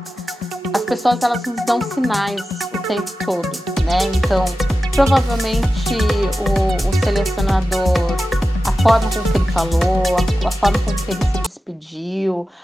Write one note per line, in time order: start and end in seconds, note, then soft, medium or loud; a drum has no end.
0.06 shaker soft
0.18 high tom soft
0.18 shaker soft
0.28 0.31 F#5 medium
0.28 open hi-hat medium
0.28 claves medium
0.28 shaker medium
0.41 high tom medium
0.41 shaker soft
0.51 0.54 F#4 medium
0.51 shaker soft
0.65 0.70 F#4 loud
0.65 high tom medium
0.65 shaker soft
0.75 0.81 A4 medium
0.75 open hi-hat medium
0.75 shaker loud
0.88 0.91 F#4 medium
0.88 high tom soft
0.88 claves medium
0.88 shaker soft
0.98 shaker medium
1.11 high tom medium
1.11 shaker soft
1.21 open hi-hat medium
1.21 shaker medium
1.34 1.36 F#5 loud
1.34 high tom medium
1.34 shaker soft
1.44 claves medium
1.44 shaker medium
1.57 1.60 F#4 medium
1.57 open hi-hat soft
1.57 high tom soft
1.57 shaker soft
1.67 1.74 F#4 medium
1.67 open hi-hat medium
1.67 shaker medium
1.81 1.86 A4 medium
1.81 mid tom medium
1.81 high tom medium
1.81 shaker soft
1.91 1.95 F#4 medium
1.91 shaker soft
2.04 high tom medium
2.04 claves medium
2.04 shaker soft
2.14 open hi-hat medium
2.14 mid tom medium
2.14 shaker medium
2.27 high tom soft
2.27 shaker soft
2.37 2.40 F#5 loud
2.37 shaker soft
2.50 high tom medium
2.50 shaker soft
2.61 2.63 F#4 medium
2.61 open hi-hat medium
2.61 claves medium
2.61 shaker medium
2.74 2.79 F#4 loud
2.74 high tom medium
2.74 shaker soft
2.84 2.91 A4 loud
2.84 shaker soft
2.97 3.01 F#4 medium
2.97 high tom soft
2.97 shaker soft
3.07 open hi-hat medium
3.07 shaker medium
3.20 3.24 F#4 loud
3.20 high tom medium
3.20 claves medium
3.20 shaker soft
3.31 shaker soft
3.43 3.49 C#5 loud
3.43 open hi-hat soft
3.43 mid tom medium
3.43 high tom medium
3.43 shaker soft
3.54 open hi-hat medium
3.54 shaker medium
3.67 3.69 F#4 medium
3.67 high tom soft
3.67 shaker soft
3.76 3.87 F#1 loud
3.76 3.80 F#4 loud
3.76 kick loud
3.76 ride medium
3.76 shaker soft
3.90 3.95 F#4 loud
3.90 high tom medium
3.90 ride soft
4.00 4.07 A4 loud
4.00 open hi-hat loud
4.00 ride medium
4.00 shaker medium
4.13 4.21 C#2 medium
4.13 4.17 F#4 medium
4.13 high tom soft
4.13 shaker medium
4.23 kick loud
4.23 cross-stick loud
4.23 snare loud
4.23 ride medium
4.23 claves medium
4.23 shaker soft
4.37 high tom medium
4.37 ride soft
4.46 open hi-hat medium
4.46 ride medium
4.46 shaker medium
4.59 4.67 F#1 medium
4.59 4.62 F#5 loud
4.59 cross-stick medium
4.59 high tom medium
4.59 shaker medium
4.69 kick loud
4.69 ride medium
4.69 shaker soft
4.83 4.85 F#4 loud
4.83 high tom soft
4.83 claves medium
4.93 5.03 E1 loud
4.93 5.00 F#4 loud
4.93 open hi-hat medium
4.93 ride medium
4.93 shaker loud
5.06 5.14 F#2 loud
5.06 5.12 A4 loud
5.06 high tom medium
5.06 ride soft
5.06 shaker medium
5.16 5.21 F#4 medium
5.16 kick loud
5.16 cross-stick loud
5.16 snare loud
5.16 open hi-hat medium
5.16 shaker soft
5.29 snare medium
5.29 open hi-hat soft
5.29 high tom medium
5.40 open hi-hat medium
5.40 ride medium
5.40 claves medium
5.40 shaker medium
5.53 5.60 F#1 medium
5.53 mid tom loud
5.53 high tom soft
5.53 ride soft
5.53 shaker medium
5.62 5.73 F#1 loud
5.62 5.66 F#5 loud
5.62 kick loud
5.62 ride medium
5.62 shaker soft
5.76 snare soft
5.76 high tom medium
5.86 5.89 F#4 loud
5.86 open hi-hat loud
5.86 mid tom loud
5.86 ride medium
5.86 shaker medium
5.99 6.07 C#2 medium
5.99 6.05 F#4 loud
5.99 open hi-hat soft
5.99 high tom medium
5.99 claves medium
5.99 shaker medium
6.09 6.16 A4 loud
6.09 kick loud
6.09 cross-stick loud
6.09 snare loud
6.09 ride medium
6.09 shaker soft
6.23 6.26 F#4 medium
6.23 high tom soft
6.23 ride soft
6.32 open hi-hat loud
6.32 ride medium
6.32 shaker medium
6.46 6.53 F#1 loud
6.46 cross-stick medium
6.46 mid tom medium
6.46 high tom medium
6.46 shaker medium
6.56 kick loud
6.56 ride medium
6.56 claves medium
6.56 shaker soft
6.69 6.71 F#5 loud
6.69 high tom medium
6.79 6.89 E1 loud
6.79 open hi-hat loud
6.79 ride medium
6.79 shaker loud
6.92 7.00 F#2 medium
6.92 6.95 F#4 loud
6.92 snare soft
6.92 high tom soft
6.92 shaker medium
7.02 7.09 F#4 loud
7.02 kick loud
7.02 cross-stick loud
7.02 snare loud
7.02 ride medium
7.02 shaker soft
7.16 7.21 A4 loud
7.16 open hi-hat soft
7.16 mid tom medium
7.16 high tom medium
7.16 claves medium
7.26 7.30 F#4 medium
7.26 open hi-hat loud
7.26 ride medium
7.26 shaker loud
7.38 7.46 F#1 medium
7.38 high tom medium
7.38 shaker medium
7.49 7.59 F#1 loud
7.49 kick loud
7.49 ride medium
7.49 shaker soft
7.62 high tom soft
7.62 ride soft
7.72 7.75 F#5 loud
7.72 open hi-hat loud
7.72 ride medium
7.72 claves medium
7.72 shaker loud
7.86 7.93 C#2 medium
7.86 high tom medium
7.86 shaker medium
7.95 7.98 F#4 loud
7.95 kick loud
7.95 cross-stick loud
7.95 snare loud
7.95 ride medium
7.95 shaker soft
8.09 8.14 F#4 loud
8.09 high tom medium
8.09 ride soft
8.18 8.26 A4 loud
8.18 open hi-hat loud
8.18 ride medium
8.18 shaker medium
8.32 8.39 F#1 loud
8.32 8.35 F#4 medium
8.32 cross-stick medium
8.32 high tom soft
8.32 claves medium
8.32 shaker medium
8.42 kick loud
8.42 ride medium
8.42 shaker soft
8.55 high tom medium
8.64 8.75 E1 loud
8.64 open hi-hat medium
8.64 ride medium
8.64 shaker medium
8.78 8.86 F#2 medium
8.78 8.81 F#5 loud
8.78 high tom medium
8.78 ride soft
8.78 shaker medium
8.88 kick loud
8.88 cross-stick medium
8.88 snare loud
8.88 open hi-hat medium
8.88 claves medium
8.88 shaker soft
9.01 9.04 F#4 loud
9.01 snare medium
9.01 open hi-hat soft
9.01 high tom soft
9.11 9.19 F#4 loud
9.11 open hi-hat medium
9.11 ride medium
9.11 shaker loud
9.25 9.32 F#1 medium
9.25 9.30 A4 loud
9.25 mid tom loud
9.25 high tom medium
9.25 ride soft
9.25 shaker medium
9.34 9.45 F#1 loud
9.34 9.40 F#4 medium
9.34 kick loud
9.34 ride medium
9.34 shaker soft
9.48 snare soft
9.48 high tom medium
9.48 claves medium
9.58 open hi-hat loud
9.58 mid tom medium
9.58 ride medium
9.58 shaker medium
9.72 9.79 C#2 medium
9.72 open hi-hat soft
9.72 high tom soft
9.72 shaker medium
9.81 9.84 F#5 loud
9.81 kick loud
9.81 cross-stick medium
9.81 snare loud
9.81 ride medium
9.81 shaker soft
9.95 high tom medium
9.95 ride soft
10.05 10.08 F#4 loud
10.05 open hi-hat loud
10.05 ride medium
10.05 claves medium
10.05 shaker medium
10.18 10.25 F#1 loud
10.18 10.23 F#4 loud
10.18 cross-stick medium
10.18 mid tom medium
10.18 high tom medium
10.18 shaker medium
10.28 10.35 A4 loud
10.28 kick loud
10.28 ride loud
10.28 shaker soft
10.41 10.45 F#4 medium
10.41 high tom soft
10.51 open hi-hat medium
10.51 ride medium
10.51 shaker medium
10.65 10.72 F#1 loud
10.65 10.68 F#4 loud
10.65 snare soft
10.65 high tom medium
10.65 claves medium
10.65 shaker medium
10.74 kick loud
10.74 cross-stick medium
10.74 snare loud
10.74 ride loud
10.74 shaker soft
10.88 10.93 C#5 loud
10.88 open hi-hat soft
10.88 mid tom medium
10.88 high tom medium
10.97 open hi-hat medium
10.97 ride medium
10.97 shaker loud
11.11 11.13 F#4 medium
11.11 high tom soft
11.11 shaker medium
11.21 11.31 F#1 loud
11.21 11.24 F#4 loud
11.21 kick loud
11.21 ride medium
11.21 shaker soft
11.34 11.40 F#4 loud
11.34 high tom medium
11.34 ride soft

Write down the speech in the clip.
As pessoas elas nos dão sinais o tempo todo, né? Então, Provavelmente o, o selecionador a forma com que ele falou, a, a, forma com que ele se despediu,